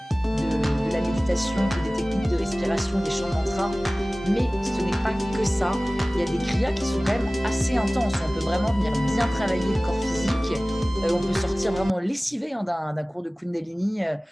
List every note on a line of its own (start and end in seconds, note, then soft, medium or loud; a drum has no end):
0.00 0.12 G5 medium
0.11 2.22 A1 medium
0.11 2.23 A3 medium
0.11 2.23 C4 medium
0.11 2.23 B4 medium
0.11 1.19 A5 loud
0.11 kick loud
0.11 closed hi-hat soft
0.24 0.37 A3 loud
0.24 closed hi-hat soft
0.38 0.50 C4 medium
0.38 closed hi-hat medium
0.51 0.64 A3 loud
0.51 closed hi-hat soft
0.64 kick loud
0.64 clap medium
0.64 closed hi-hat soft
0.78 0.90 A3 medium
0.78 closed hi-hat soft
0.91 1.04 A3 medium
0.91 closed hi-hat medium
1.05 1.12 C4 medium
1.05 closed hi-hat soft
1.18 2.00 B5 medium
1.18 kick loud
1.18 closed hi-hat soft
1.31 1.44 A3 loud
1.31 closed hi-hat soft
1.44 1.58 C4 loud
1.44 closed hi-hat medium
1.58 1.71 A3 medium
1.58 closed hi-hat soft
1.71 kick loud
1.71 clap loud
1.71 closed hi-hat soft
1.85 1.96 A3 loud
1.85 closed hi-hat soft
1.98 2.11 A3 medium
1.98 2.26 G5 medium
1.98 closed hi-hat medium
2.11 2.19 C4 medium
2.11 closed hi-hat soft
2.25 4.37 F1 medium
2.25 4.37 G3 medium
2.25 4.37 F4 medium
2.25 4.37 C5 loud
2.25 2.53 F5 medium
2.25 kick loud
2.25 closed hi-hat soft
2.38 2.51 G3 loud
2.38 closed hi-hat soft
2.52 2.65 F4 loud
2.52 2.80 E5 medium
2.52 closed hi-hat medium
2.65 2.78 G3 loud
2.65 closed hi-hat soft
2.78 3.87 F5 medium
2.78 kick loud
2.78 clap medium
2.78 closed hi-hat soft
2.92 3.04 G3 medium
2.92 closed hi-hat soft
3.05 3.18 G3 medium
3.05 closed hi-hat medium
3.19 3.26 F4 medium
3.19 closed hi-hat soft
3.32 kick loud
3.32 closed hi-hat soft
3.45 3.58 G3 loud
3.45 closed hi-hat soft
3.59 3.72 F4 loud
3.59 closed hi-hat medium
3.72 3.85 G3 medium
3.72 closed hi-hat soft
3.85 4.41 G5 medium
3.85 kick loud
3.85 clap medium
3.85 closed hi-hat soft
3.99 4.10 G3 loud
3.99 closed hi-hat soft
4.12 4.25 G3 medium
4.12 closed hi-hat medium
4.26 4.33 F4 medium
4.26 closed hi-hat soft
4.39 6.51 G1 medium
4.39 6.52 A3 medium
4.39 6.52 G4 medium
4.39 6.52 B4 loud
4.39 5.49 A5 loud
4.39 kick loud
4.39 closed hi-hat soft
4.52 4.65 G3 loud
4.52 closed hi-hat soft
4.66 4.79 B3 loud
4.66 closed hi-hat medium
4.79 4.92 G3 loud
4.79 closed hi-hat soft
4.93 kick loud
4.93 clap medium
4.93 closed hi-hat soft
5.06 5.18 G3 loud
5.06 closed hi-hat soft
5.20 5.32 G3 medium
5.20 closed hi-hat medium
5.33 5.41 B3 medium
5.33 closed hi-hat soft
5.46 6.29 B5 loud
5.46 kick loud
5.46 closed hi-hat soft
5.60 5.73 G3 loud
5.60 closed hi-hat soft
5.73 5.86 B3 loud
5.73 closed hi-hat medium
5.87 5.99 G3 medium
5.87 closed hi-hat soft
6.00 kick loud
6.00 clap medium
6.00 closed hi-hat soft
6.13 6.26 G3 loud
6.13 closed hi-hat soft
6.27 6.40 G3 medium
6.27 6.56 G5 loud
6.27 closed hi-hat medium
6.40 6.48 B3 medium
6.40 closed hi-hat soft
6.53 8.65 C2 medium
6.53 8.66 E4 medium
6.53 8.66 C5 loud
6.53 6.83 E5 medium
6.53 kick loud
6.53 closed hi-hat soft
6.67 6.80 G3 loud
6.67 closed hi-hat soft
6.80 6.93 C4 medium
6.80 7.02 D5 medium
6.80 closed hi-hat medium
6.94 7.06 G3 loud
6.94 closed hi-hat soft
7.01 7.09 F5 medium
7.07 8.16 E5 loud
7.07 kick loud
7.07 clap medium
7.07 closed hi-hat soft
7.20 7.32 G3 medium
7.20 closed hi-hat soft
7.34 7.47 G3 medium
7.34 closed hi-hat medium
7.47 7.55 C4 medium
7.47 closed hi-hat soft
7.61 kick loud
7.61 closed hi-hat soft
7.74 7.86 G3 loud
7.74 closed hi-hat soft
7.87 7.95 G3 loud
7.87 closed hi-hat medium
8.01 8.14 G3 medium
8.01 closed hi-hat soft
8.14 8.70 C6 loud
8.14 kick loud
8.14 clap loud
8.14 closed hi-hat soft
8.27 8.35 G3 medium
8.27 closed hi-hat soft
8.41 8.49 G3 medium
8.41 closed hi-hat medium
8.54 8.67 C5 medium
8.54 closed hi-hat soft
8.68 10.80 A1 medium
8.68 10.80 A3 medium
8.68 10.80 C4 medium
8.68 10.80 B4 loud
8.68 9.77 B5 loud
8.68 kick loud
8.68 closed hi-hat soft
8.81 8.94 A3 loud
8.81 closed hi-hat soft
8.95 9.08 C4 loud
8.95 closed hi-hat medium
9.08 9.21 A3 loud
9.08 closed hi-hat soft
9.21 9.29 E4 loud
9.21 kick loud
9.21 clap medium
9.21 closed hi-hat soft
9.35 9.47 A3 medium
9.35 closed hi-hat soft
9.48 9.61 A3 medium
9.48 closed hi-hat medium
9.62 9.69 C4 medium
9.62 closed hi-hat soft
9.75 10.04 A5 loud
9.75 kick loud
9.75 closed hi-hat soft
9.89 10.01 A3 loud
9.89 closed hi-hat soft
10.02 10.15 C4 loud
10.02 10.31 B5 loud
10.02 closed hi-hat medium
10.15 10.28 A3 loud
10.15 closed hi-hat soft
10.29 10.36 E4 loud
10.29 10.58 D6 loud
10.29 kick loud
10.29 clap medium
10.29 closed hi-hat soft
10.42 10.54 A3 loud
10.42 closed hi-hat soft
10.55 10.68 A3 medium
10.55 11.63 C6 loud
10.55 closed hi-hat medium
10.69 10.77 C4 medium
10.69 closed hi-hat soft
10.82 11.90 F1 medium
10.82 11.90 G3 medium
10.82 11.90 F4 medium
10.82 11.90 C5 loud
10.82 kick loud
10.82 closed hi-hat soft
10.95 11.08 G3 loud
10.95 closed hi-hat soft
11.09 11.22 F4 loud
11.09 closed hi-hat medium
11.23 11.35 G3 loud
11.23 closed hi-hat soft
11.36 11.43 G4 loud
11.36 kick loud
11.36 clap medium
11.36 closed hi-hat soft
11.49 11.61 G3 loud
11.49 closed hi-hat soft
11.62 11.75 G3 medium
11.62 closed hi-hat medium
11.76 11.84 F4 medium
11.76 closed hi-hat soft